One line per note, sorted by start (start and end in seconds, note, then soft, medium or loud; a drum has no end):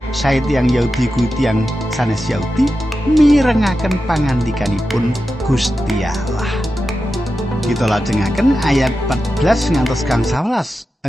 0.00 5.38 A1 medium
0.00 10.36 A2 medium
0.00 5.36 E3 medium
0.00 10.36 E3 medium
0.00 5.36 A3 medium
0.00 5.36 C4 medium
0.00 1.39 G4 medium
0.00 7.05 A4 medium
0.00 6.93 E5 medium
0.00 5.40 C6 medium
0.07 0.19 A3 medium
0.19 0.28 G3 medium
0.19 closed hi-hat medium
0.32 0.44 C4 medium
0.32 closed hi-hat soft
0.44 0.53 A3 medium
0.44 closed hi-hat soft
0.57 0.65 A4 loud
0.69 0.78 E3 medium
0.69 closed hi-hat medium
0.82 0.87 E4 medium
0.82 closed hi-hat soft
0.94 1.03 A3 loud
0.94 finger snap loud
0.94 closed hi-hat soft
1.07 1.18 A3 medium
1.19 1.27 G3 medium
1.19 closed hi-hat medium
1.31 1.43 C4 medium
1.31 closed hi-hat soft
1.43 1.52 A3 loud
1.43 5.36 A4 medium
1.43 closed hi-hat soft
1.56 1.64 C4 loud
1.68 1.77 E3 medium
1.68 closed hi-hat medium
1.81 1.86 E4 medium
1.81 closed hi-hat soft
1.93 2.02 E4 medium
1.93 finger snap loud
1.93 closed hi-hat soft
2.06 2.17 A3 medium
2.18 2.27 G3 medium
2.18 closed hi-hat medium
2.31 2.42 C4 medium
2.31 closed hi-hat soft
2.43 2.51 A3 medium
2.43 closed hi-hat soft
2.55 2.64 A4 loud
2.67 2.76 E3 medium
2.67 closed hi-hat medium
2.80 2.85 E4 medium
2.80 closed hi-hat soft
2.92 3.01 A3 loud
2.92 finger snap loud
2.92 closed hi-hat soft
3.05 3.16 A3 medium
3.17 3.26 G3 medium
3.17 closed hi-hat medium
3.30 3.41 C4 medium
3.30 closed hi-hat soft
3.42 3.51 A3 loud
3.42 closed hi-hat soft
3.55 3.63 C4 loud
3.67 3.75 E3 medium
3.67 closed hi-hat medium
3.79 3.84 E4 medium
3.79 closed hi-hat soft
3.91 4.00 E4 medium
3.91 finger snap loud
3.91 closed hi-hat soft
4.04 4.15 A3 medium
4.16 4.25 G3 medium
4.16 closed hi-hat medium
4.29 4.40 C4 medium
4.29 closed hi-hat soft
4.41 4.50 A3 medium
4.41 closed hi-hat soft
4.54 4.62 A4 loud
4.66 4.74 E3 medium
4.66 closed hi-hat medium
4.79 4.83 E4 medium
4.79 closed hi-hat soft
4.91 4.99 A3 loud
4.91 finger snap loud
4.91 closed hi-hat soft
5.03 5.15 A3 medium
5.15 5.24 G3 medium
5.15 closed hi-hat medium
5.28 5.39 C4 medium
5.28 closed hi-hat soft
5.40 10.36 A1 medium
5.40 10.36 D3 medium
5.40 5.49 A3 loud
5.40 10.36 A3 medium
5.40 10.36 B3 medium
5.40 10.36 G4 medium
5.40 5.48 G4 medium
5.40 10.36 G4 medium
5.40 closed hi-hat soft
5.53 5.61 G3 medium
5.53 5.61 B3 loud
5.65 5.73 G3 medium
5.65 5.74 B3 medium
5.65 closed hi-hat medium
5.75 5.86 G3 medium
5.75 5.83 F4 medium
5.75 10.36 D5 medium
5.75 closed hi-hat soft
5.90 5.98 E4 medium
5.90 5.98 F4 medium
5.90 finger snap loud
5.90 closed hi-hat soft
6.00 6.10 G3 medium
6.00 6.14 A3 medium
6.00 10.36 A5 medium
6.14 6.23 G3 medium
6.14 closed hi-hat medium
6.27 6.39 B3 medium
6.27 6.35 G4 medium
6.27 closed hi-hat soft
6.39 6.48 G3 medium
6.39 6.48 A3 medium
6.39 closed hi-hat soft
6.52 6.60 G3 medium
6.52 6.60 A4 loud
6.64 6.73 E3 medium
6.64 closed hi-hat medium
6.77 6.85 G3 medium
6.77 6.82 F4 medium
6.77 closed hi-hat soft
6.89 6.97 G3 medium
6.89 6.98 A3 loud
6.89 finger snap medium
6.89 closed hi-hat soft
6.96 10.36 B5 medium
7.02 7.10 G3 medium
7.02 7.13 A3 medium
7.14 7.22 G3 medium
7.14 7.22 F4 medium
7.14 closed hi-hat medium
7.26 7.34 G3 medium
7.26 7.38 B3 medium
7.26 closed hi-hat soft
7.38 7.47 G3 medium
7.38 7.47 A3 loud
7.38 closed hi-hat soft
7.51 7.59 G3 medium
7.51 7.59 B3 loud
7.63 7.72 B3 medium
7.63 7.72 F4 medium
7.63 closed hi-hat medium
7.76 7.84 G3 medium
7.76 7.81 F4 medium
7.76 closed hi-hat soft
7.88 7.97 E4 medium
7.88 7.96 G4 medium
7.88 finger snap medium
7.88 closed hi-hat soft
8.01 8.09 G3 medium
8.01 8.12 A3 medium
8.13 8.22 G3 medium
8.13 closed hi-hat medium
8.26 8.33 G3 medium
8.26 8.37 B3 medium
8.26 closed hi-hat soft
8.38 8.46 A3 medium
8.38 closed hi-hat soft
8.50 8.58 G3 medium
8.50 8.59 A4 loud
8.62 8.71 E3 medium
8.62 8.71 G4 medium
8.62 closed hi-hat medium
8.75 8.83 G3 medium
8.75 8.80 F4 medium
8.75 closed hi-hat soft
8.87 8.96 G3 medium
8.87 8.96 A3 loud
8.87 finger snap medium
8.87 closed hi-hat soft
9.00 9.11 A3 medium
9.00 9.08 G4 medium
9.12 9.21 G3 medium
9.12 9.20 G3 medium
9.12 closed hi-hat medium
9.25 9.33 G3 medium
9.25 9.36 B3 medium
9.25 closed hi-hat soft
9.37 9.46 A3 loud
9.37 9.45 A4 loud
9.37 closed hi-hat soft
9.50 9.58 B3 loud
9.50 9.57 D4 medium
9.62 9.70 B3 medium
9.62 9.70 D4 medium
9.62 closed hi-hat medium
9.74 9.82 D4 medium
9.74 9.79 F4 medium
9.74 closed hi-hat soft
9.86 9.95 E4 medium
9.86 9.95 G4 medium
9.86 finger snap loud
9.86 closed hi-hat soft
9.99 10.11 A3 medium
9.99 10.07 D4 medium
10.11 10.20 G3 medium
10.11 10.20 D4 medium
10.11 closed hi-hat medium
10.24 10.35 B3 medium
10.24 10.32 A4 medium
10.24 closed hi-hat soft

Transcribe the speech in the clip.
sae tiang Yahudi ku tiang sanes Yahudi mirengaken pangandikanipun Gusti Allah. Kita lajengaken ayat 14 ngantos kang 11.